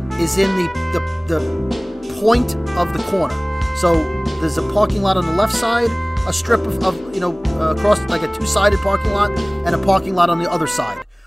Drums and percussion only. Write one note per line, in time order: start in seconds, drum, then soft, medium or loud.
0.11 sleigh bells medium
0.43 snare loud
0.43 sleigh bells medium
0.75 sleigh bells medium
1.07 sleigh bells medium
1.39 sleigh bells medium
1.71 snare loud
1.71 sleigh bells soft
2.03 sleigh bells medium
2.34 kick loud
2.34 closed hi-hat medium
2.34 sleigh bells soft
2.66 shaker medium
2.66 sleigh bells medium
2.97 snare loud
2.97 closed hi-hat medium
2.97 sleigh bells medium
3.30 closed hi-hat medium
3.30 shaker medium
3.30 sleigh bells medium
3.61 kick loud
3.61 closed hi-hat loud
3.61 sleigh bells soft
3.94 kick loud
3.94 shaker medium
3.94 sleigh bells medium
4.25 snare loud
4.25 closed hi-hat medium
4.25 sleigh bells soft
4.58 shaker medium
4.58 sleigh bells medium
4.90 kick loud
4.90 closed hi-hat medium
4.90 sleigh bells soft
5.21 shaker medium
5.21 sleigh bells medium
5.52 snare loud
5.52 closed hi-hat medium
5.52 sleigh bells medium
5.85 shaker medium
5.85 sleigh bells medium
6.17 kick loud
6.17 closed hi-hat loud
6.17 sleigh bells soft
6.49 shaker medium
6.49 sleigh bells medium
6.81 snare loud
6.81 closed hi-hat medium
6.81 sleigh bells soft
7.13 shaker medium
7.13 sleigh bells medium
7.45 kick loud
7.45 closed hi-hat medium
7.45 sleigh bells soft
7.77 shaker medium
7.77 sleigh bells medium
8.08 snare loud
8.08 closed hi-hat medium
8.08 sleigh bells medium
8.41 shaker medium
8.41 sleigh bells medium
8.72 kick loud
8.72 closed hi-hat loud
8.72 sleigh bells soft
9.04 kick loud
9.04 shaker medium
9.04 sleigh bells medium
9.36 snare loud
9.36 closed hi-hat medium
9.36 sleigh bells soft
9.69 shaker medium
9.69 sleigh bells medium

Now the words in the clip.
is in the the the point of the corner. So there's a parking lot on the left side, a strip of, of you know uh, across like a two sided parking lot, and a parking lot on the other side.